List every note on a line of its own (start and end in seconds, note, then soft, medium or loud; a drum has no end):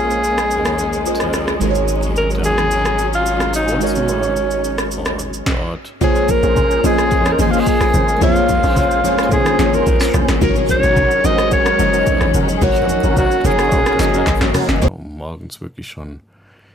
0.00 1.57 A#1 medium
0.00 5.42 G#3 medium
0.00 1.02 A#3 medium
0.00 1.57 A#3 medium
0.00 1.57 C#4 medium
0.00 1.02 F4 medium
0.00 1.03 G#4 medium
0.00 1.34 G#4 medium
0.00 1.04 C5 medium
0.00 1.63 C#5 medium
0.00 1.06 D#5 medium
0.11 shaker soft
0.24 shaker medium
0.38 cross-stick medium
0.38 shaker medium
0.51 shaker medium
0.65 cross-stick loud
0.65 shaker medium
0.79 shaker medium
0.93 shaker medium
1.06 1.61 A#3 medium
1.06 1.61 F4 medium
1.06 1.61 G#4 medium
1.06 1.62 C5 medium
1.06 1.62 D#5 medium
1.06 shaker medium
1.20 cross-stick medium
1.20 shaker soft
1.33 cross-stick medium
1.33 shaker medium
1.48 cross-stick medium
1.48 shaker medium
1.60 5.42 G#1 medium
1.60 5.43 F#3 medium
1.60 3.78 F#3 medium
1.60 3.76 G#3 medium
1.60 5.43 C#4 medium
1.60 3.77 D#4 medium
1.60 3.78 A#4 medium
1.60 shaker medium
1.64 1.69 C5 medium
1.70 3.82 C#5 medium
1.75 shaker medium
1.88 shaker medium
2.03 shaker soft
2.16 2.29 A#4 loud
2.16 shaker medium
2.31 shaker soft
2.44 3.10 G#4 loud
2.44 shaker medium
2.58 cross-stick medium
2.58 shaker medium
2.71 shaker medium
2.85 cross-stick medium
2.85 shaker medium
2.99 shaker medium
3.13 3.52 F4 loud
3.13 shaker soft
3.26 shaker medium
3.40 cross-stick medium
3.40 shaker soft
3.54 3.80 D#4 medium
3.54 shaker medium
3.68 shaker medium
3.79 5.42 G#3 medium
3.79 4.88 C#4 medium
3.79 5.43 D#4 medium
3.79 5.43 F#4 medium
3.79 5.44 A#4 medium
3.79 shaker medium
3.84 5.44 D#5 medium
3.95 shaker medium
4.08 shaker medium
4.23 shaker soft
4.36 shaker medium
4.51 shaker soft
4.64 shaker medium
4.78 cross-stick medium
4.78 shaker medium
4.91 shaker medium
5.06 cross-stick medium
5.06 shaker medium
5.19 shaker medium
5.34 shaker medium
5.46 kick loud
5.46 snare medium
6.01 6.38 A#1 loud
6.01 10.38 G#3 medium
6.01 6.68 A#3 loud
6.01 10.38 A#3 medium
6.01 14.88 C#4 medium
6.01 6.68 F4 medium
6.01 6.68 G#4 medium
6.01 6.32 G#4 loud
6.01 6.68 C5 medium
6.01 6.69 C#5 loud
6.01 kick loud
6.01 low conga medium
6.01 shaker medium
6.16 shaker medium
6.29 6.87 A#4 loud
6.29 kick loud
6.29 high conga medium
6.29 shaker medium
6.43 6.79 A#1 loud
6.43 6.81 C#4 medium
6.43 6.81 G#4 medium
6.43 6.81 C5 medium
6.43 shaker soft
6.56 kick medium
6.56 low conga medium
6.56 shaker medium
6.71 shaker soft
6.84 7.32 A#1 medium
6.84 7.28 A#3 medium
6.84 7.09 C#4 medium
6.84 7.29 F4 medium
6.84 7.09 G#4 medium
6.84 7.29 G#4 medium
6.84 7.34 G#4 loud
6.84 7.10 C5 medium
6.84 7.29 C5 medium
6.84 7.29 D#5 medium
6.84 high conga medium
6.84 shaker medium
6.98 cross-stick loud
6.98 shaker medium
7.11 7.50 C#4 medium
7.11 7.50 G#4 medium
7.11 7.50 C5 loud
7.11 kick loud
7.11 shaker medium
7.26 cross-stick loud
7.26 shaker medium
7.32 7.42 A#4 medium
7.39 7.63 G#1 medium
7.39 8.05 A#3 medium
7.39 8.06 F4 medium
7.39 8.06 G#4 medium
7.39 7.52 G#4 medium
7.39 8.06 C5 medium
7.39 8.06 D#5 medium
7.39 high conga medium
7.39 shaker medium
7.50 7.66 C#4 medium
7.50 7.61 F4 medium
7.50 7.66 G#4 medium
7.50 7.67 C5 medium
7.50 shaker medium
7.59 7.67 G#4 medium
7.66 8.19 G#4 loud
7.66 kick loud
7.66 shaker medium
7.81 7.92 A#1 medium
7.81 cross-stick medium
7.81 shaker medium
7.94 8.18 G#1 loud
7.94 8.08 C#4 medium
7.94 8.08 G#4 medium
7.94 8.08 C5 medium
7.94 high conga medium
7.94 low conga medium
7.94 shaker loud
8.09 shaker medium
8.21 8.58 A#1 loud
8.21 8.88 A#3 loud
8.21 8.88 F4 medium
8.21 8.74 F4 medium
8.21 8.88 G#4 medium
8.21 8.89 C5 loud
8.21 8.89 C#5 loud
8.21 kick loud
8.21 low conga medium
8.21 shaker medium
8.36 shaker medium
8.49 kick loud
8.49 high conga medium
8.49 shaker loud
8.63 9.06 A#1 loud
8.63 9.01 C#4 medium
8.63 9.01 G#4 medium
8.63 9.01 C5 medium
8.63 shaker soft
8.76 9.29 F4 medium
8.76 kick medium
8.76 low conga medium
8.76 shaker medium
8.91 shaker soft
9.04 9.53 G#1 loud
9.04 9.48 A#3 medium
9.04 9.29 C#4 medium
9.04 9.49 F4 medium
9.04 9.30 G#4 medium
9.04 9.49 G#4 medium
9.04 9.30 C5 medium
9.04 9.49 C5 medium
9.04 9.49 C#5 medium
9.04 high conga medium
9.04 shaker medium
9.19 cross-stick loud
9.19 shaker medium
9.31 9.70 C#4 loud
9.31 9.70 G#4 medium
9.31 9.76 G#4 loud
9.31 9.70 C5 loud
9.31 kick loud
9.31 shaker medium
9.46 cross-stick loud
9.46 shaker medium
9.59 9.83 G#1 medium
9.59 10.26 A#3 medium
9.59 10.26 F4 medium
9.59 10.26 G#4 medium
9.59 10.26 C5 medium
9.59 10.27 C#5 medium
9.59 snare medium
9.59 high conga medium
9.59 shaker medium
9.73 9.86 C#4 medium
9.73 9.87 G#4 medium
9.73 10.15 A#4 loud
9.73 9.87 C5 medium
9.73 shaker medium
9.87 10.11 A#1 loud
9.87 kick loud
9.87 shaker medium
10.01 cross-stick medium
10.01 snare medium
10.01 shaker medium
10.14 10.27 A#1 loud
10.14 10.28 C#4 medium
10.14 10.29 G#4 medium
10.14 10.29 C5 medium
10.14 cross-stick medium
10.14 high conga medium
10.14 low conga medium
10.14 shaker loud
10.29 10.40 G#1 loud
10.29 cross-stick medium
10.29 snare medium
10.29 shaker medium
10.41 10.78 G#1 loud
10.41 14.78 F#3 medium
10.41 11.08 G#3 loud
10.41 12.60 G#3 medium
10.41 11.08 D#4 loud
10.41 11.08 F#4 medium
10.41 11.09 A#4 medium
10.41 10.55 A#4 medium
10.41 11.09 C#5 loud
10.41 kick loud
10.41 low conga medium
10.41 shaker medium
10.56 shaker medium
10.69 11.27 C#5 loud
10.69 kick medium
10.69 high conga medium
10.69 shaker loud
10.83 11.19 G#1 loud
10.83 11.21 C#4 medium
10.83 11.21 F#4 medium
10.83 11.21 A#4 medium
10.83 shaker soft
10.96 kick medium
10.96 low conga medium
10.96 shaker medium
11.11 shaker soft
11.24 11.73 G#1 loud
11.24 11.69 G#3 medium
11.24 11.49 C#4 medium
11.24 11.69 D#4 medium
11.24 11.50 F#4 medium
11.24 11.69 F#4 medium
11.24 11.50 A#4 medium
11.24 11.69 A#4 medium
11.24 11.70 C5 medium
11.24 11.52 D#5 loud
11.24 high conga medium
11.24 shaker medium
11.38 cross-stick loud
11.38 shaker medium
11.51 11.90 C#4 loud
11.51 11.90 F#4 medium
11.51 11.90 A#4 loud
11.51 12.31 C#5 loud
11.51 kick loud
11.51 shaker medium
11.66 cross-stick loud
11.66 shaker medium
11.79 12.04 F#1 medium
11.79 12.46 G#3 medium
11.79 12.46 D#4 medium
11.79 12.46 F#4 medium
11.79 12.46 A#4 medium
11.79 12.47 D#5 medium
11.79 high conga medium
11.79 shaker medium
11.93 12.07 C#4 medium
11.93 12.07 F#4 medium
11.93 12.07 A#4 medium
11.93 shaker medium
12.07 kick loud
12.07 shaker medium
12.21 12.33 G#1 medium
12.21 cross-stick medium
12.21 shaker medium
12.34 12.59 F#1 medium
12.34 12.48 C#4 medium
12.34 12.49 F#4 medium
12.34 12.49 A#4 medium
12.34 high conga medium
12.34 low conga medium
12.34 shaker loud
12.49 shaker medium
12.56 12.65 G#4 medium
12.61 12.99 G#1 loud
12.61 13.28 G#3 loud
12.61 14.88 A#3 medium
12.61 13.28 D#4 medium
12.61 13.29 F#4 medium
12.61 13.18 F#4 loud
12.61 13.29 A#4 medium
12.61 13.29 C#5 loud
12.61 kick loud
12.61 low conga medium
12.61 shaker medium
12.76 shaker medium
12.89 high conga medium
12.89 shaker medium
13.03 13.40 G#1 loud
13.03 13.41 C#4 medium
13.03 13.41 F#4 medium
13.03 13.42 A#4 medium
13.03 shaker soft
13.17 13.47 F#4 loud
13.17 kick medium
13.17 low conga medium
13.17 shaker medium
13.31 shaker soft
13.44 13.93 F#1 medium
13.44 13.89 G#3 medium
13.44 13.70 C#4 medium
13.44 13.89 D#4 medium
13.44 13.70 F#4 medium
13.44 13.89 F#4 medium
13.44 14.55 G#4 loud
13.44 13.70 A#4 medium
13.44 13.90 A#4 medium
13.44 13.90 C#5 medium
13.44 high conga medium
13.44 low conga medium
13.44 shaker medium
13.59 cross-stick medium
13.59 shaker medium
13.72 14.10 C#4 medium
13.72 14.10 F#4 medium
13.72 14.11 A#4 loud
13.72 kick loud
13.72 shaker medium
13.86 cross-stick loud
13.86 shaker medium
13.99 14.24 F#1 loud
13.99 14.66 G#3 medium
13.99 14.66 D#4 medium
13.99 14.66 F#4 medium
13.99 14.67 A#4 medium
13.99 14.67 D#5 medium
13.99 snare medium
13.99 high conga medium
13.99 shaker medium
14.14 14.27 C#4 medium
14.14 14.27 F#4 medium
14.14 14.27 A#4 medium
14.14 shaker medium
14.27 14.40 G#1 loud
14.27 kick loud
14.27 clap medium
14.27 shaker medium
14.41 14.53 G#1 loud
14.41 cross-stick medium
14.41 snare medium
14.41 shaker medium
14.54 14.69 C#4 medium
14.54 14.69 F#4 medium
14.54 14.69 A#4 medium
14.54 cross-stick medium
14.54 open hi-hat medium
14.54 high conga medium
14.54 low conga medium
14.54 shaker loud
14.69 14.80 F#1 medium
14.69 snare medium
14.69 shaker medium
14.82 14.88 A#1 loud
14.82 14.88 G#3 medium
14.82 14.88 A#3 loud
14.82 14.88 F4 medium
14.82 14.88 G#4 loud
14.82 14.88 G#4 medium
14.82 14.88 C5 medium
14.82 14.88 C#5 loud
14.82 kick loud
14.82 low conga medium
14.82 shaker medium